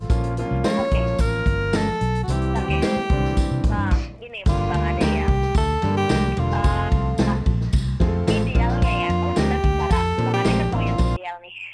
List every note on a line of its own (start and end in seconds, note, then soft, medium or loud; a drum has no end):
0.00 0.23 A4 medium
0.10 0.42 A#1 medium
0.10 0.31 F3 medium
0.10 0.31 A#3 medium
0.10 0.32 C#4 medium
0.10 0.32 F4 loud
0.10 kick loud
0.10 closed hi-hat medium
0.10 tambourine medium
0.10 muted conga soft
0.24 closed hi-hat soft
0.37 0.80 F3 medium
0.37 0.80 A#3 medium
0.37 0.45 C4 medium
0.37 0.81 F4 loud
0.37 closed hi-hat medium
0.45 0.83 C#4 medium
0.51 0.62 C2 medium
0.64 0.76 A#3 medium
0.64 0.77 C#4 medium
0.64 0.77 F4 medium
0.64 0.77 A#4 medium
0.64 1.22 C#5 loud
0.64 snare loud
0.64 closed hi-hat medium
0.64 tambourine medium
0.64 high conga medium
0.79 muted fingered electric bass stroke medium
0.91 1.13 A#1 medium
0.91 1.77 F3 medium
0.91 1.77 A#3 medium
0.91 1.77 C#4 medium
0.91 0.99 E4 medium
0.91 kick loud
0.91 closed hi-hat medium
0.99 1.80 F4 medium
1.06 snare soft
1.18 1.40 A1 medium
1.18 1.78 A#4 loud
1.18 kick medium
1.18 closed hi-hat medium
1.18 tambourine loud
1.18 muted conga soft
1.46 1.89 G1 medium
1.46 kick loud
1.46 closed hi-hat medium
1.46 muted conga soft
1.73 1.85 A#3 medium
1.73 1.86 C#4 loud
1.73 1.86 F4 medium
1.73 2.23 A4 loud
1.73 1.86 A#4 loud
1.73 snare loud
1.73 closed hi-hat medium
1.73 tambourine loud
1.73 high conga medium
1.87 high conga medium
2.01 2.22 B1 medium
2.01 closed hi-hat medium
2.15 closed hi-hat medium
2.23 2.33 F#4 medium
2.28 2.60 C2 loud
2.28 2.50 E3 medium
2.28 2.50 G3 medium
2.28 2.50 C4 medium
2.28 2.50 E4 medium
2.28 3.93 G4 loud
2.28 closed hi-hat loud
2.28 tambourine medium
2.28 muted conga soft
2.42 closed hi-hat soft
2.55 2.98 E3 medium
2.55 2.98 G3 medium
2.55 2.98 C4 medium
2.55 2.63 F#4 medium
2.55 closed hi-hat medium
2.64 3.02 G4 medium
2.69 2.80 D2 medium
2.82 2.94 C4 medium
2.82 2.95 E4 medium
2.82 2.95 G4 medium
2.82 2.95 C5 medium
2.82 snare loud
2.82 closed hi-hat medium
2.82 tambourine loud
2.82 high conga medium
2.96 muted fingered electric bass stroke soft
3.10 3.31 C2 medium
3.10 3.17 D3 medium
3.10 3.92 G3 medium
3.10 3.93 C4 medium
3.10 3.93 D4 loud
3.10 kick loud
3.10 closed hi-hat medium
3.10 low conga medium
3.17 3.95 E3 medium
3.24 snare soft
3.37 kick medium
3.37 closed hi-hat medium
3.37 tambourine medium
3.37 muted conga soft
3.37 low conga medium
3.51 3.62 C3 loud
3.64 3.75 A2 medium
3.64 kick loud
3.64 snare soft
3.64 closed hi-hat medium
3.64 muted conga soft
3.78 3.89 G2 medium
3.91 kick loud
3.91 crash medium
4.46 4.68 G1 medium
4.46 5.31 D3 medium
4.46 5.31 G3 medium
4.46 5.31 A#3 medium
4.46 5.31 D4 medium
4.46 5.05 F4 medium
4.46 5.31 G4 medium
4.46 kick loud
4.46 crash loud
4.46 tambourine medium
4.46 muted conga soft
4.73 4.95 D2 medium
4.73 ride medium
5.01 5.22 D2 medium
5.01 5.13 A#3 medium
5.01 5.13 D4 medium
5.01 5.13 G4 medium
5.01 5.57 G4 loud
5.01 5.13 A#4 medium
5.01 snare loud
5.01 ride medium
5.01 tambourine loud
5.01 high conga medium
5.28 5.49 C2 medium
5.28 kick loud
5.28 ride medium
5.42 snare soft
5.54 5.76 D2 loud
5.54 5.95 A4 loud
5.54 kick loud
5.54 ride medium
5.54 tambourine medium
5.82 6.04 G2 loud
5.82 6.25 D3 medium
5.82 6.25 G3 medium
5.82 5.89 A3 medium
5.82 6.25 D4 medium
5.82 6.25 G4 medium
5.82 snare soft
5.82 ride medium
5.82 muted conga medium
5.89 6.28 A#3 medium
5.97 6.40 G4 loud
6.09 6.31 C2 medium
6.09 6.22 A#3 medium
6.09 6.22 D4 medium
6.09 6.22 G4 medium
6.09 6.23 A#4 medium
6.09 snare loud
6.09 ride medium
6.09 tambourine loud
6.09 high conga medium
6.24 high conga medium
6.37 6.58 E1 loud
6.37 6.58 D3 medium
6.37 6.58 G3 medium
6.37 6.58 A#3 medium
6.37 6.58 D4 medium
6.37 7.47 F4 medium
6.37 6.58 A4 medium
6.37 ride medium
6.50 snare soft
6.64 6.86 F1 loud
6.64 7.49 F3 medium
6.64 7.49 A3 medium
6.64 7.49 C4 medium
6.64 7.49 F4 medium
6.64 7.49 A4 medium
6.64 kick loud
6.64 ride medium
6.64 tambourine medium
6.64 muted conga soft
6.92 7.13 C2 loud
6.92 kick loud
6.92 ride medium
7.18 7.40 C2 loud
7.18 7.31 A3 medium
7.18 7.31 C4 medium
7.18 7.31 F4 medium
7.18 7.32 A4 medium
7.18 snare loud
7.18 ride medium
7.18 tambourine medium
7.18 high conga medium
7.46 7.67 A#1 medium
7.46 kick medium
7.46 ride medium
7.61 snare soft
7.73 7.95 C2 medium
7.73 kick loud
7.73 ride medium
7.73 tambourine loud
7.73 muted conga soft
7.73 low conga medium
8.00 8.22 F2 loud
8.00 8.42 F3 medium
8.00 8.43 A3 medium
8.00 8.43 C4 medium
8.00 8.43 F4 medium
8.00 8.07 G#4 medium
8.00 kick loud
8.00 snare soft
8.00 ride medium
8.00 muted conga soft
8.08 8.46 A4 medium
8.27 8.49 A1 medium
8.27 8.39 A3 medium
8.27 8.40 C4 medium
8.27 8.40 F4 medium
8.27 8.40 A4 medium
8.27 snare loud
8.27 ride medium
8.27 tambourine loud
8.27 high conga medium
8.41 high conga medium
8.55 8.97 A#1 loud
8.55 9.42 F3 medium
8.55 9.42 A#3 medium
8.55 9.42 C4 medium
8.55 9.42 D4 medium
8.55 9.42 F4 loud
8.55 kick medium
8.55 ride medium
8.68 snare soft
8.82 9.40 F4 medium
8.82 kick loud
8.82 ride medium
8.82 tambourine medium
8.82 muted conga soft
9.09 9.30 F2 loud
9.09 ride medium
9.36 9.58 D2 medium
9.36 9.48 F3 medium
9.36 9.48 C4 loud
9.36 9.48 D4 medium
9.36 9.92 G4 loud
9.36 9.49 A#4 loud
9.36 snare loud
9.36 ride medium
9.36 tambourine loud
9.36 high conga medium
9.64 9.85 D2 medium
9.64 kick loud
9.64 ride medium
9.78 snare soft
9.91 10.12 F2 loud
9.91 10.29 A4 loud
9.91 kick loud
9.91 ride medium
9.91 tambourine loud
10.17 10.39 A#2 loud
10.17 10.60 F3 medium
10.17 10.60 A#3 medium
10.17 10.60 C4 medium
10.17 10.61 D4 medium
10.17 10.60 G4 medium
10.17 ride medium
10.17 muted conga soft
10.33 10.75 G4 loud
10.44 10.67 A#1 medium
10.44 10.57 F3 medium
10.44 10.57 C4 medium
10.44 10.57 D4 medium
10.44 10.58 A#4 loud
10.44 snare loud
10.44 ride medium
10.44 tambourine loud
10.44 high conga medium
10.58 high conga medium
10.71 10.94 A1 medium
10.71 10.93 F3 medium
10.71 10.93 A#3 medium
10.71 10.93 C4 medium
10.71 10.94 D4 medium
10.71 10.94 E4 medium
10.71 11.16 F4 medium
10.71 ride medium
10.85 snare soft
10.98 11.16 A#1 loud
10.98 11.16 F3 medium
10.98 11.16 A#3 medium
10.98 11.16 C4 medium
10.98 11.16 D4 medium
10.98 11.16 F4 medium
10.98 kick loud
10.98 ride medium
10.98 tambourine medium
10.98 muted conga soft